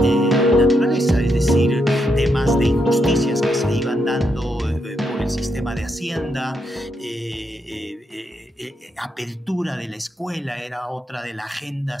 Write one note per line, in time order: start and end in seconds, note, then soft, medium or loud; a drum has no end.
0.00 10.40 C#3 medium
0.00 0.47 G#3 loud
0.00 0.47 B3 medium
0.00 1.06 B3 medium
0.00 0.47 C#4 medium
0.00 0.47 F#4 medium
0.00 1.06 F#4 medium
0.00 0.47 A#4 loud
0.00 4.17 A#4 medium
0.31 snare loud
0.31 closed hi-hat medium
0.51 0.67 F#1 loud
0.51 0.82 G#3 medium
0.51 0.83 B3 medium
0.51 0.83 C#4 medium
0.51 0.83 F#4 medium
0.51 0.83 A#4 medium
0.70 closed hi-hat medium
1.09 1.50 A#1 loud
1.09 4.17 G#4 medium
1.09 kick loud
1.09 closed hi-hat medium
1.30 closed hi-hat soft
1.48 1.65 F2 medium
1.48 1.69 G#3 medium
1.48 1.69 A#3 medium
1.48 1.69 C#4 medium
1.48 1.69 F4 medium
1.48 1.69 A#4 medium
1.48 closed hi-hat medium
1.87 snare loud
1.87 closed hi-hat medium
2.08 2.66 A#1 medium
2.26 kick medium
2.26 closed hi-hat medium
2.46 2.80 G#3 medium
2.46 2.80 A#3 medium
2.46 2.81 C#4 medium
2.46 2.81 F4 medium
2.46 2.81 A#4 loud
2.65 2.81 G#1 medium
2.65 kick loud
2.65 closed hi-hat medium
2.85 3.00 G#3 medium
2.85 3.00 A#3 medium
2.85 3.00 C#4 medium
2.85 3.00 F4 medium
2.85 3.01 A#4 loud
3.02 3.21 A#1 medium
3.02 4.18 G#3 medium
3.02 4.18 A#3 medium
3.02 4.18 C#4 medium
3.02 4.19 F4 medium
3.02 4.19 A#4 loud
3.02 snare medium
3.02 closed hi-hat medium
3.43 snare loud
3.43 closed hi-hat medium
3.64 3.78 G#1 loud
3.82 closed hi-hat medium
4.20 4.61 G#1 loud
4.20 7.29 B3 medium
4.20 7.29 F#4 medium
4.20 10.40 A#4 medium
4.20 kick loud
4.20 closed hi-hat medium
4.42 closed hi-hat soft
4.60 4.76 D#2 medium
4.60 closed hi-hat medium
4.99 snare loud
4.99 closed hi-hat medium
5.20 5.78 G#1 medium
5.38 closed hi-hat medium
5.77 5.93 F#1 medium
5.77 kick loud
5.77 closed hi-hat medium
6.15 6.32 G#1 medium
6.15 6.70 G#3 loud
6.15 6.70 B3 medium
6.15 6.70 C#4 medium
6.15 6.70 F#4 medium
6.15 6.71 A#4 loud
6.15 kick loud
6.15 closed hi-hat medium
6.54 snare loud
6.54 closed hi-hat medium
6.75 6.90 F#1 loud
6.75 7.06 G#3 medium
6.75 7.06 B3 medium
6.75 7.06 C#4 medium
6.75 7.06 F#4 medium
6.75 7.07 A#4 medium
6.93 closed hi-hat medium
7.32 7.73 A#1 loud
7.32 10.41 G#4 medium
7.32 kick loud
7.32 closed hi-hat medium
7.53 closed hi-hat soft
7.71 7.88 F2 medium
7.71 7.92 G#3 medium
7.71 7.92 A#3 medium
7.71 7.92 C#4 medium
7.71 7.92 F4 medium
7.71 7.93 A#4 medium
7.71 closed hi-hat medium
8.10 snare loud
8.10 closed hi-hat medium
8.31 8.46 A#1 loud
8.49 kick medium
8.49 closed hi-hat medium
8.69 9.04 G#3 medium
8.69 9.04 A#3 medium
8.69 9.04 C#4 medium
8.69 9.04 F4 medium
8.69 9.04 A#4 loud
8.88 9.05 G#2 medium
8.88 kick loud
8.88 closed hi-hat medium
9.08 9.23 G#3 medium
9.08 9.23 A#3 medium
9.08 9.23 C#4 medium
9.08 9.24 F4 medium
9.08 9.24 A#4 medium
9.26 10.41 G#3 medium
9.26 10.42 A#3 medium
9.26 10.42 C#4 medium
9.26 10.42 F4 medium
9.26 10.43 A#4 medium
9.26 snare medium
9.26 closed hi-hat medium
9.66 snare loud
9.66 closed hi-hat medium
9.87 10.38 A#1 medium
10.05 closed hi-hat medium